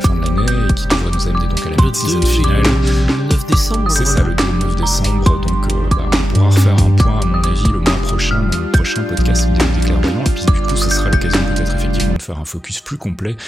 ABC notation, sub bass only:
X:1
M:4/4
L:1/8
Q:"Swing 16ths" 1/4=138
K:Gm
V:1 name="Sub bass" clef=bass
G,,,3 F,,,4 z | z2 B,,,4 z2 | G,,,3 F,,,4 G,,,- | G,,,4- G,,, G,,3 |
G,,,3 F,,,4 z | z2 B,,,4 z2 | G,,,3 F,,,4 F,,, |]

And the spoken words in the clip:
fin de l'année et qui devraient nous amener donc à la mid-season finale. Le 9 décembre. C'est ça, le 2 le 9 décembre. Donc bah, on pourra refaire un point à mon avis le mois prochain dans le prochain podcast des, des clairvoyants. Et puis du coup, ce sera l'occasion peut-être effectivement de faire un focus plus complet